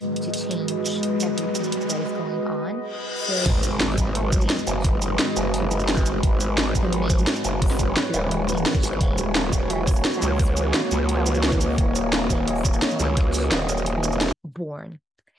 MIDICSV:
0, 0, Header, 1, 7, 480
1, 0, Start_track
1, 0, Key_signature, 5, "minor"
1, 0, Tempo, 346821
1, 945, Time_signature, 4, 2, 24, 8
1, 19827, End_track
2, 0, Start_track
2, 0, Title_t, "Ambient pad"
2, 0, Program_c, 0, 92
2, 0, Note_on_c, 0, 56, 73
2, 0, Note_on_c, 0, 66, 69
2, 0, Note_on_c, 0, 71, 70
2, 0, Note_on_c, 0, 75, 79
2, 4731, Note_off_c, 0, 56, 0
2, 4731, Note_off_c, 0, 66, 0
2, 4731, Note_off_c, 0, 71, 0
2, 4731, Note_off_c, 0, 75, 0
2, 4785, Note_on_c, 0, 71, 69
2, 4786, Note_on_c, 0, 56, 78
2, 4786, Note_on_c, 0, 66, 76
2, 4786, Note_on_c, 0, 75, 85
2, 8588, Note_off_c, 0, 75, 0
2, 8624, Note_on_c, 0, 73, 86
2, 12410, Note_off_c, 0, 56, 0
2, 12410, Note_off_c, 0, 71, 0
2, 12466, Note_on_c, 0, 58, 80
2, 12466, Note_on_c, 0, 75, 83
2, 19827, Note_off_c, 0, 58, 0
2, 19827, Note_off_c, 0, 66, 0
2, 19827, Note_off_c, 0, 73, 0
2, 19827, Note_off_c, 0, 75, 0
2, 19827, End_track
3, 0, Start_track
3, 0, Title_t, "Wobble bass"
3, 0, Program_c, 1, 39
3, 4786, Note_on_c, 1, 32, 96
3, 5486, Note_off_c, 1, 32, 0
3, 5506, Note_on_c, 1, 32, 101
3, 6206, Note_off_c, 1, 32, 0
3, 6466, Note_on_c, 1, 30, 95
3, 7167, Note_off_c, 1, 30, 0
3, 7427, Note_on_c, 1, 30, 102
3, 8607, Note_off_c, 1, 30, 0
3, 8626, Note_on_c, 1, 32, 97
3, 9326, Note_off_c, 1, 32, 0
3, 9345, Note_on_c, 1, 32, 104
3, 10046, Note_off_c, 1, 32, 0
3, 10306, Note_on_c, 1, 30, 96
3, 11006, Note_off_c, 1, 30, 0
3, 11265, Note_on_c, 1, 27, 97
3, 11966, Note_off_c, 1, 27, 0
3, 12227, Note_on_c, 1, 32, 89
3, 12447, Note_off_c, 1, 32, 0
3, 12465, Note_on_c, 1, 27, 91
3, 13166, Note_off_c, 1, 27, 0
3, 13185, Note_on_c, 1, 27, 105
3, 13886, Note_off_c, 1, 27, 0
3, 14147, Note_on_c, 1, 37, 93
3, 14847, Note_off_c, 1, 37, 0
3, 15106, Note_on_c, 1, 37, 98
3, 16286, Note_off_c, 1, 37, 0
3, 16305, Note_on_c, 1, 27, 92
3, 17006, Note_off_c, 1, 27, 0
3, 17026, Note_on_c, 1, 27, 106
3, 17726, Note_off_c, 1, 27, 0
3, 17987, Note_on_c, 1, 37, 92
3, 18687, Note_off_c, 1, 37, 0
3, 18707, Note_on_c, 1, 27, 96
3, 19827, Note_off_c, 1, 27, 0
3, 19827, End_track
4, 0, Start_track
4, 0, Title_t, "Impact"
4, 0, Program_c, 2, 103
4, 4786, Note_on_c, 2, 60, 80
4, 6706, Note_off_c, 2, 60, 0
4, 19827, End_track
5, 0, Start_track
5, 0, Title_t, "Reverse cymbal"
5, 0, Program_c, 3, 119
5, 3826, Note_on_c, 3, 60, 75
5, 4786, Note_off_c, 3, 60, 0
5, 19827, End_track
6, 0, Start_track
6, 0, Title_t, "Riser"
6, 0, Program_c, 4, 103
6, 0, Note_on_c, 4, 60, 79
6, 2866, Note_off_c, 4, 60, 0
6, 19827, End_track
7, 0, Start_track
7, 0, Title_t, "Drums"
7, 225, Note_on_c, 9, 42, 67
7, 363, Note_off_c, 9, 42, 0
7, 464, Note_on_c, 9, 42, 98
7, 603, Note_off_c, 9, 42, 0
7, 705, Note_on_c, 9, 42, 70
7, 843, Note_off_c, 9, 42, 0
7, 944, Note_on_c, 9, 42, 95
7, 1083, Note_off_c, 9, 42, 0
7, 1185, Note_on_c, 9, 42, 64
7, 1185, Note_on_c, 9, 82, 60
7, 1324, Note_off_c, 9, 42, 0
7, 1324, Note_off_c, 9, 82, 0
7, 1426, Note_on_c, 9, 42, 91
7, 1564, Note_off_c, 9, 42, 0
7, 1665, Note_on_c, 9, 42, 69
7, 1665, Note_on_c, 9, 82, 59
7, 1804, Note_off_c, 9, 42, 0
7, 1804, Note_off_c, 9, 82, 0
7, 1905, Note_on_c, 9, 42, 96
7, 2044, Note_off_c, 9, 42, 0
7, 2145, Note_on_c, 9, 42, 65
7, 2145, Note_on_c, 9, 82, 58
7, 2265, Note_off_c, 9, 82, 0
7, 2265, Note_on_c, 9, 82, 28
7, 2283, Note_off_c, 9, 42, 0
7, 2385, Note_on_c, 9, 42, 95
7, 2404, Note_off_c, 9, 82, 0
7, 2505, Note_on_c, 9, 82, 28
7, 2523, Note_off_c, 9, 42, 0
7, 2625, Note_off_c, 9, 82, 0
7, 2625, Note_on_c, 9, 42, 68
7, 2625, Note_on_c, 9, 82, 59
7, 2764, Note_off_c, 9, 42, 0
7, 2764, Note_off_c, 9, 82, 0
7, 4786, Note_on_c, 9, 36, 118
7, 4786, Note_on_c, 9, 42, 103
7, 4786, Note_on_c, 9, 49, 101
7, 4924, Note_off_c, 9, 36, 0
7, 4924, Note_off_c, 9, 42, 0
7, 4924, Note_off_c, 9, 49, 0
7, 5026, Note_on_c, 9, 42, 73
7, 5026, Note_on_c, 9, 82, 62
7, 5164, Note_off_c, 9, 42, 0
7, 5164, Note_off_c, 9, 82, 0
7, 5266, Note_on_c, 9, 38, 118
7, 5266, Note_on_c, 9, 42, 93
7, 5404, Note_off_c, 9, 38, 0
7, 5404, Note_off_c, 9, 42, 0
7, 5505, Note_on_c, 9, 36, 60
7, 5506, Note_on_c, 9, 42, 72
7, 5506, Note_on_c, 9, 82, 62
7, 5644, Note_off_c, 9, 36, 0
7, 5644, Note_off_c, 9, 42, 0
7, 5644, Note_off_c, 9, 82, 0
7, 5745, Note_on_c, 9, 42, 97
7, 5884, Note_off_c, 9, 42, 0
7, 5985, Note_on_c, 9, 36, 113
7, 5986, Note_on_c, 9, 42, 68
7, 5986, Note_on_c, 9, 82, 61
7, 6106, Note_off_c, 9, 82, 0
7, 6106, Note_on_c, 9, 82, 29
7, 6124, Note_off_c, 9, 36, 0
7, 6124, Note_off_c, 9, 42, 0
7, 6225, Note_on_c, 9, 38, 125
7, 6225, Note_on_c, 9, 42, 92
7, 6244, Note_off_c, 9, 82, 0
7, 6346, Note_on_c, 9, 82, 29
7, 6364, Note_off_c, 9, 38, 0
7, 6364, Note_off_c, 9, 42, 0
7, 6466, Note_off_c, 9, 82, 0
7, 6466, Note_on_c, 9, 42, 72
7, 6466, Note_on_c, 9, 82, 60
7, 6604, Note_off_c, 9, 42, 0
7, 6604, Note_off_c, 9, 82, 0
7, 6705, Note_on_c, 9, 36, 127
7, 6705, Note_on_c, 9, 42, 102
7, 6844, Note_off_c, 9, 36, 0
7, 6844, Note_off_c, 9, 42, 0
7, 6945, Note_on_c, 9, 42, 72
7, 6945, Note_on_c, 9, 82, 62
7, 7084, Note_off_c, 9, 42, 0
7, 7084, Note_off_c, 9, 82, 0
7, 7186, Note_on_c, 9, 38, 126
7, 7186, Note_on_c, 9, 42, 102
7, 7324, Note_off_c, 9, 38, 0
7, 7324, Note_off_c, 9, 42, 0
7, 7426, Note_on_c, 9, 42, 73
7, 7426, Note_on_c, 9, 82, 59
7, 7564, Note_off_c, 9, 42, 0
7, 7564, Note_off_c, 9, 82, 0
7, 7666, Note_on_c, 9, 42, 94
7, 7804, Note_off_c, 9, 42, 0
7, 7905, Note_on_c, 9, 42, 67
7, 7905, Note_on_c, 9, 82, 57
7, 8025, Note_off_c, 9, 82, 0
7, 8025, Note_on_c, 9, 82, 29
7, 8044, Note_off_c, 9, 42, 0
7, 8145, Note_on_c, 9, 38, 118
7, 8145, Note_on_c, 9, 42, 98
7, 8163, Note_off_c, 9, 82, 0
7, 8266, Note_on_c, 9, 36, 109
7, 8266, Note_on_c, 9, 82, 29
7, 8283, Note_off_c, 9, 38, 0
7, 8283, Note_off_c, 9, 42, 0
7, 8386, Note_off_c, 9, 82, 0
7, 8386, Note_on_c, 9, 42, 68
7, 8386, Note_on_c, 9, 82, 63
7, 8404, Note_off_c, 9, 36, 0
7, 8524, Note_off_c, 9, 42, 0
7, 8524, Note_off_c, 9, 82, 0
7, 8626, Note_on_c, 9, 36, 124
7, 8626, Note_on_c, 9, 42, 100
7, 8764, Note_off_c, 9, 36, 0
7, 8764, Note_off_c, 9, 42, 0
7, 8866, Note_on_c, 9, 42, 70
7, 8866, Note_on_c, 9, 82, 56
7, 9004, Note_off_c, 9, 42, 0
7, 9004, Note_off_c, 9, 82, 0
7, 9105, Note_on_c, 9, 38, 127
7, 9105, Note_on_c, 9, 42, 98
7, 9243, Note_off_c, 9, 38, 0
7, 9243, Note_off_c, 9, 42, 0
7, 9345, Note_on_c, 9, 36, 59
7, 9345, Note_on_c, 9, 42, 68
7, 9345, Note_on_c, 9, 82, 60
7, 9483, Note_off_c, 9, 36, 0
7, 9483, Note_off_c, 9, 42, 0
7, 9483, Note_off_c, 9, 82, 0
7, 9585, Note_on_c, 9, 42, 95
7, 9724, Note_off_c, 9, 42, 0
7, 9825, Note_on_c, 9, 36, 121
7, 9825, Note_on_c, 9, 42, 68
7, 9825, Note_on_c, 9, 82, 57
7, 9945, Note_off_c, 9, 82, 0
7, 9945, Note_on_c, 9, 82, 27
7, 9963, Note_off_c, 9, 42, 0
7, 9964, Note_off_c, 9, 36, 0
7, 10065, Note_on_c, 9, 38, 125
7, 10065, Note_on_c, 9, 42, 97
7, 10084, Note_off_c, 9, 82, 0
7, 10185, Note_on_c, 9, 82, 29
7, 10203, Note_off_c, 9, 38, 0
7, 10203, Note_off_c, 9, 42, 0
7, 10305, Note_off_c, 9, 82, 0
7, 10305, Note_on_c, 9, 42, 67
7, 10305, Note_on_c, 9, 82, 58
7, 10444, Note_off_c, 9, 42, 0
7, 10444, Note_off_c, 9, 82, 0
7, 10545, Note_on_c, 9, 36, 124
7, 10545, Note_on_c, 9, 42, 91
7, 10665, Note_on_c, 9, 38, 39
7, 10683, Note_off_c, 9, 42, 0
7, 10684, Note_off_c, 9, 36, 0
7, 10785, Note_on_c, 9, 36, 67
7, 10786, Note_on_c, 9, 42, 65
7, 10786, Note_on_c, 9, 82, 57
7, 10803, Note_off_c, 9, 38, 0
7, 10923, Note_off_c, 9, 36, 0
7, 10924, Note_off_c, 9, 42, 0
7, 10924, Note_off_c, 9, 82, 0
7, 11025, Note_on_c, 9, 38, 119
7, 11025, Note_on_c, 9, 42, 91
7, 11163, Note_off_c, 9, 38, 0
7, 11163, Note_off_c, 9, 42, 0
7, 11265, Note_on_c, 9, 42, 65
7, 11265, Note_on_c, 9, 82, 53
7, 11404, Note_off_c, 9, 42, 0
7, 11404, Note_off_c, 9, 82, 0
7, 11505, Note_on_c, 9, 42, 88
7, 11643, Note_off_c, 9, 42, 0
7, 11746, Note_on_c, 9, 42, 66
7, 11746, Note_on_c, 9, 82, 56
7, 11866, Note_off_c, 9, 82, 0
7, 11866, Note_on_c, 9, 82, 27
7, 11884, Note_off_c, 9, 42, 0
7, 11985, Note_on_c, 9, 38, 124
7, 11985, Note_on_c, 9, 42, 92
7, 12004, Note_off_c, 9, 82, 0
7, 12105, Note_on_c, 9, 36, 111
7, 12105, Note_on_c, 9, 82, 27
7, 12123, Note_off_c, 9, 38, 0
7, 12123, Note_off_c, 9, 42, 0
7, 12225, Note_off_c, 9, 82, 0
7, 12225, Note_on_c, 9, 42, 67
7, 12225, Note_on_c, 9, 82, 59
7, 12244, Note_off_c, 9, 36, 0
7, 12364, Note_off_c, 9, 42, 0
7, 12364, Note_off_c, 9, 82, 0
7, 12465, Note_on_c, 9, 36, 114
7, 12466, Note_on_c, 9, 42, 89
7, 12604, Note_off_c, 9, 36, 0
7, 12604, Note_off_c, 9, 42, 0
7, 12705, Note_on_c, 9, 42, 64
7, 12705, Note_on_c, 9, 82, 58
7, 12844, Note_off_c, 9, 42, 0
7, 12844, Note_off_c, 9, 82, 0
7, 12945, Note_on_c, 9, 38, 118
7, 12945, Note_on_c, 9, 42, 94
7, 13083, Note_off_c, 9, 38, 0
7, 13083, Note_off_c, 9, 42, 0
7, 13185, Note_on_c, 9, 36, 60
7, 13185, Note_on_c, 9, 42, 63
7, 13185, Note_on_c, 9, 82, 55
7, 13324, Note_off_c, 9, 36, 0
7, 13324, Note_off_c, 9, 42, 0
7, 13324, Note_off_c, 9, 82, 0
7, 13425, Note_on_c, 9, 42, 90
7, 13563, Note_off_c, 9, 42, 0
7, 13665, Note_on_c, 9, 36, 110
7, 13665, Note_on_c, 9, 42, 63
7, 13665, Note_on_c, 9, 82, 54
7, 13786, Note_off_c, 9, 82, 0
7, 13786, Note_on_c, 9, 82, 27
7, 13804, Note_off_c, 9, 36, 0
7, 13804, Note_off_c, 9, 42, 0
7, 13906, Note_on_c, 9, 38, 115
7, 13906, Note_on_c, 9, 42, 91
7, 13924, Note_off_c, 9, 82, 0
7, 14026, Note_on_c, 9, 82, 27
7, 14044, Note_off_c, 9, 38, 0
7, 14044, Note_off_c, 9, 42, 0
7, 14146, Note_off_c, 9, 82, 0
7, 14146, Note_on_c, 9, 42, 64
7, 14146, Note_on_c, 9, 82, 58
7, 14285, Note_off_c, 9, 42, 0
7, 14285, Note_off_c, 9, 82, 0
7, 14385, Note_on_c, 9, 36, 111
7, 14386, Note_on_c, 9, 42, 86
7, 14524, Note_off_c, 9, 36, 0
7, 14524, Note_off_c, 9, 42, 0
7, 14626, Note_on_c, 9, 42, 63
7, 14626, Note_on_c, 9, 82, 57
7, 14764, Note_off_c, 9, 42, 0
7, 14764, Note_off_c, 9, 82, 0
7, 14866, Note_on_c, 9, 38, 120
7, 14866, Note_on_c, 9, 42, 88
7, 15004, Note_off_c, 9, 38, 0
7, 15004, Note_off_c, 9, 42, 0
7, 15106, Note_on_c, 9, 42, 61
7, 15106, Note_on_c, 9, 82, 59
7, 15244, Note_off_c, 9, 42, 0
7, 15244, Note_off_c, 9, 82, 0
7, 15346, Note_on_c, 9, 42, 90
7, 15484, Note_off_c, 9, 42, 0
7, 15586, Note_on_c, 9, 42, 66
7, 15586, Note_on_c, 9, 82, 59
7, 15706, Note_off_c, 9, 82, 0
7, 15706, Note_on_c, 9, 82, 28
7, 15725, Note_off_c, 9, 42, 0
7, 15826, Note_on_c, 9, 38, 123
7, 15826, Note_on_c, 9, 42, 84
7, 15844, Note_off_c, 9, 82, 0
7, 15945, Note_on_c, 9, 36, 98
7, 15946, Note_on_c, 9, 82, 27
7, 15964, Note_off_c, 9, 38, 0
7, 15964, Note_off_c, 9, 42, 0
7, 16066, Note_off_c, 9, 82, 0
7, 16066, Note_on_c, 9, 42, 63
7, 16066, Note_on_c, 9, 82, 60
7, 16084, Note_off_c, 9, 36, 0
7, 16205, Note_off_c, 9, 42, 0
7, 16205, Note_off_c, 9, 82, 0
7, 16305, Note_on_c, 9, 36, 116
7, 16306, Note_on_c, 9, 42, 93
7, 16444, Note_off_c, 9, 36, 0
7, 16445, Note_off_c, 9, 42, 0
7, 16546, Note_on_c, 9, 42, 66
7, 16546, Note_on_c, 9, 82, 61
7, 16684, Note_off_c, 9, 42, 0
7, 16684, Note_off_c, 9, 82, 0
7, 16786, Note_on_c, 9, 38, 117
7, 16786, Note_on_c, 9, 42, 91
7, 16924, Note_off_c, 9, 38, 0
7, 16924, Note_off_c, 9, 42, 0
7, 17025, Note_on_c, 9, 36, 56
7, 17026, Note_on_c, 9, 42, 63
7, 17026, Note_on_c, 9, 82, 61
7, 17164, Note_off_c, 9, 36, 0
7, 17164, Note_off_c, 9, 42, 0
7, 17164, Note_off_c, 9, 82, 0
7, 17266, Note_on_c, 9, 42, 96
7, 17404, Note_off_c, 9, 42, 0
7, 17506, Note_on_c, 9, 36, 106
7, 17506, Note_on_c, 9, 42, 61
7, 17506, Note_on_c, 9, 82, 63
7, 17626, Note_off_c, 9, 82, 0
7, 17626, Note_on_c, 9, 82, 30
7, 17644, Note_off_c, 9, 36, 0
7, 17645, Note_off_c, 9, 42, 0
7, 17746, Note_on_c, 9, 38, 122
7, 17746, Note_on_c, 9, 42, 93
7, 17765, Note_off_c, 9, 82, 0
7, 17865, Note_on_c, 9, 82, 30
7, 17884, Note_off_c, 9, 38, 0
7, 17884, Note_off_c, 9, 42, 0
7, 17986, Note_off_c, 9, 82, 0
7, 17986, Note_on_c, 9, 42, 63
7, 17986, Note_on_c, 9, 82, 64
7, 18124, Note_off_c, 9, 42, 0
7, 18124, Note_off_c, 9, 82, 0
7, 18225, Note_on_c, 9, 42, 95
7, 18226, Note_on_c, 9, 36, 115
7, 18364, Note_off_c, 9, 36, 0
7, 18364, Note_off_c, 9, 42, 0
7, 18466, Note_on_c, 9, 42, 68
7, 18466, Note_on_c, 9, 82, 60
7, 18604, Note_off_c, 9, 42, 0
7, 18604, Note_off_c, 9, 82, 0
7, 18706, Note_on_c, 9, 38, 117
7, 18706, Note_on_c, 9, 42, 97
7, 18844, Note_off_c, 9, 38, 0
7, 18844, Note_off_c, 9, 42, 0
7, 18946, Note_on_c, 9, 42, 65
7, 18946, Note_on_c, 9, 82, 62
7, 19066, Note_off_c, 9, 82, 0
7, 19066, Note_on_c, 9, 82, 29
7, 19085, Note_off_c, 9, 42, 0
7, 19186, Note_on_c, 9, 42, 94
7, 19205, Note_off_c, 9, 82, 0
7, 19324, Note_off_c, 9, 42, 0
7, 19426, Note_on_c, 9, 42, 67
7, 19426, Note_on_c, 9, 82, 59
7, 19546, Note_off_c, 9, 82, 0
7, 19546, Note_on_c, 9, 82, 31
7, 19564, Note_off_c, 9, 42, 0
7, 19666, Note_on_c, 9, 38, 115
7, 19666, Note_on_c, 9, 42, 93
7, 19685, Note_off_c, 9, 82, 0
7, 19786, Note_off_c, 9, 38, 0
7, 19786, Note_on_c, 9, 38, 54
7, 19786, Note_on_c, 9, 82, 29
7, 19805, Note_off_c, 9, 42, 0
7, 19827, Note_off_c, 9, 38, 0
7, 19827, Note_off_c, 9, 82, 0
7, 19827, End_track
0, 0, End_of_file